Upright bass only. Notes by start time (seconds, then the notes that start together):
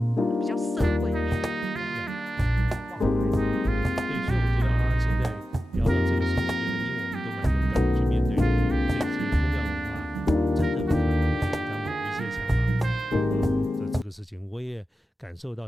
0.80 D#2
2.40 A#1
3.02 G#1
3.65 G#1
4.28 A#1
5.74 E1
5.86 F2
7.44 C2
7.75 B1
8.38 A#1
8.69 C2
9.32 D2
10.28 D#2
10.79 D2
10.91 D#2
12.37 muted upright bass stroke
12.49 A#1
13.12 G#1